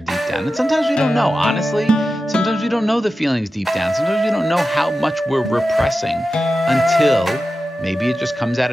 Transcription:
Already playing: E3
0.08 D5, taiko rim
0.38 A#4
0.56 E5
0.97 D3
1.01 D5
1.43 A3
1.89 D4, taiko high
2.34 E4, taiko high
3.66 E5, taiko rim
4.56 D5
5.45 E5, taiko high
5.90 F5
6.33 E3 E5
7.26 D5, taiko rim

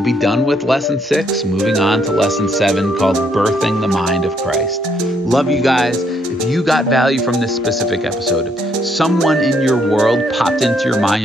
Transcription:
Already playing: D4 G5
0.05 F4
0.21 D5
0.36 D5
0.51 F4
0.67 A#4
0.83 D5
1.13 G3, maracas
1.28 G3 G4 A#4, maracas
1.59 D4 A#4 C5, maracas
1.75 G4 A#4 E5, maracas
1.90 D4
2.06 A4 A#4 D5, maracas
2.21 D4 G4 A#4 D5, maracas
2.37 D4
2.52 G4 A#4 D5, maracas
2.67 D4 A4 A#4, maracas
2.84 G4
2.98 C4 A4 A#4, maracas
3.14 C4 G4 C5 E5, maracas
3.30 G4
3.45 G4 E5, maracas
3.61 C5 A5, maracas
3.76 G4
3.92 G5, maracas
4.07 G4 E5 G5, maracas
4.23 G4
4.38 C5 G5, maracas
4.53 G4 E5, maracas
4.84 F3 E5, maracas
5.00 F3 F4 A4, maracas
5.31 C4 A4, maracas
5.46 F4 D5
5.62 C4
5.77 A4 C5, maracas
5.93 C4 A4 C5, maracas
6.09 C4
6.24 F4, maracas
6.40 C4 A4, maracas
6.71 A#3 A4, maracas
6.86 A#3 A#4 D5
7.18 F4 D5, maracas
7.33 A#4 G5, maracas
7.49 F4
7.64 D5 F5, maracas
7.80 F4 D5 F5, maracas
7.95 F4
8.11 A#4 F5, maracas
8.26 F4 D5, maracas
8.58 G3 D5, maracas
8.74 G3 G4 A#4, maracas
9.05 D4 E4 A#4, maracas
9.21 G4 D5 E5, maracas
9.36 D4
9.52 A#4 C5 D5, maracas
9.67 D4 A#4 D5, maracas
9.83 D4
9.97 G4 D5, maracas
10.14 D4 A#4
10.28 C5
10.45 C4 A#4 D5, maracas
10.60 C4 C5 D5 E5, maracas
10.91 G4 C5 E5, maracas
10.99 D5
11.06 C5 A5, maracas

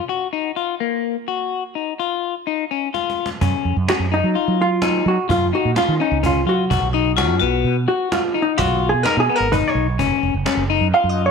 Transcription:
0.09 F#4
0.33 D#4
0.56 F4
0.80 A#3
1.28 F#4
1.75 D#4
2.00 F4
2.47 D#4
2.71 C#4
2.94 F4, cajon slap
3.10 cajon slap
3.26 cajon slap
3.41 F#2 C#4, cajon bass
3.65 F2, cajon slap
3.77 F#2
3.88 C#4 F#4, cajon slap
3.99 F#2
4.12 D#4, cajon slap
4.24 F#3
4.35 F4, cajon slap
4.48 F#3
4.59 F4, cajon slap
4.82 D#4, cajon slap
5.06 F#3 F#4, cajon slap
5.29 F#2 F4, cajon bass
5.53 D#4 F#4, cajon slap
5.65 A#2
5.76 F4, cajon slap
5.88 D#3
6.00 C#4 D#4, cajon slap
6.11 C#2
6.23 C#4 F4, cajon bass
6.46 F#3 F4 F#4, cajon slap
6.70 B1 F#4, cajon bass
6.82 B1
6.93 D#4, cajon slap
7.17 F4 F#4, cajon slap
7.30 F#2
7.40 B1 B3 F#4, cajon slap
7.64 B2, cajon slap
7.88 F#4, cajon slap
8.12 F4, cajon slap
8.34 D#4, cajon slap
8.42 D#4
8.58 B1 F4 F#4, cajon bass
8.83 cajon slap
8.89 G#4
8.94 B2
9.03 D#4 A#4, cajon slap
9.17 B2 G#4
9.29 B3, cajon slap
9.36 A#4
9.40 G#1
9.52 D#4 B4, cajon bass
9.68 C#5
9.75 B1, cajon slap
9.99 F#1 C#4, cajon bass
10.23 F1, cajon slap
10.34 F#1
10.46 C#4, cajon slap
10.57 F#1
10.70 D#4, cajon slap
10.81 F#2
10.93 F4 F5, cajon slap
11.04 F#2
11.09 D#5
11.16 cajon slap
11.26 C#5

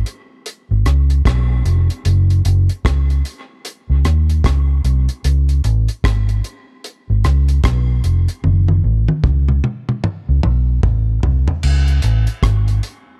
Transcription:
0.06 closed hi-hat
0.46 closed hi-hat
0.71 G#1
0.86 C#2, cross-stick, closed hi-hat
1.10 closed hi-hat
1.25 B1, kick, cross-stick, closed hi-hat
1.65 F1, closed hi-hat
1.90 closed hi-hat
2.05 F#1, closed hi-hat
2.30 closed hi-hat
2.45 F#1, closed hi-hat
2.69 closed hi-hat
2.85 C#2, kick, cross-stick, closed hi-hat
3.10 closed hi-hat
3.25 closed hi-hat
3.65 closed hi-hat
3.90 C#2
4.05 D#2, cross-stick, closed hi-hat
4.29 closed hi-hat
4.44 C#2, kick, cross-stick, closed hi-hat
4.84 C2, closed hi-hat
5.09 closed hi-hat
5.24 C#2, closed hi-hat
5.49 closed hi-hat
5.64 A1, closed hi-hat
5.88 closed hi-hat
6.04 G#1, kick, cross-stick, closed hi-hat
6.29 closed hi-hat
6.44 closed hi-hat
6.84 closed hi-hat
7.10 G#1
7.24 C#2, cross-stick, closed hi-hat
7.49 closed hi-hat
7.64 B1, kick, cross-stick, closed hi-hat
8.04 F1, closed hi-hat
8.28 closed hi-hat
8.44 F#1, high tom
8.68 high tom
8.84 A1
9.08 high tom
9.24 C#2, kick, mid tom
9.48 mid tom
9.64 mid tom
9.89 mid tom
10.04 mid tom
10.29 C#2
10.43 B1, mid tom
10.83 A1, kick, floor tom
11.23 C2, floor tom
11.48 floor tom
11.63 C#2, crash
11.88 closed hi-hat
12.02 A1, closed hi-hat
12.27 closed hi-hat
12.43 G#1, kick, cross-stick, closed hi-hat
12.68 closed hi-hat
12.83 closed hi-hat

